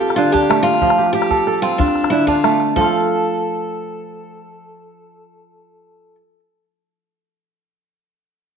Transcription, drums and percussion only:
0.10 calabash click
0.34 calabash thump
0.43 calabash click
0.51 calabash click
0.74 calabash click
0.81 calabash thump, calabash click
0.90 calabash click
0.98 calabash click
1.06 calabash click
1.22 calabash click
1.31 calabash thump
1.47 calabash click
1.72 calabash click
1.80 calabash thump
1.88 calabash click
1.96 calabash click
2.04 calabash click
2.20 calabash click
2.27 calabash thump
2.36 calabash click
2.44 calabash click
2.60 calabash click
2.76 calabash thump

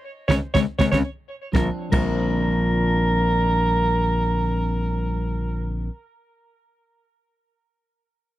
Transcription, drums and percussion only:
0.29 kick, snare, low conga
0.54 kick, snare, low conga
0.79 kick, snare, low conga
0.92 kick, snare, low conga
1.53 kick, snare, high conga
1.92 kick, crash, high conga

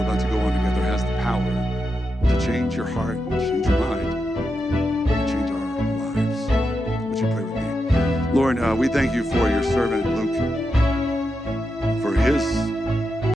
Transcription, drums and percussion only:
2.23 taiko
3.66 taiko
5.07 taiko
6.49 taiko
7.90 taiko
9.33 taiko
10.74 taiko
12.16 taiko

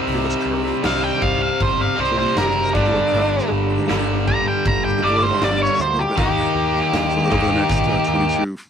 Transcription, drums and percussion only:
0.07 open hi-hat
0.66 snare
0.83 snare, open hi-hat
1.22 kick, snare
1.60 kick, open hi-hat
2.36 snare, open hi-hat
2.75 kick
3.14 open hi-hat
3.89 snare, open hi-hat
4.28 kick
4.64 kick, open hi-hat
5.41 snare, open hi-hat
6.17 kick, open hi-hat
6.75 snare
6.93 snare, open hi-hat
7.32 kick
7.69 kick, open hi-hat

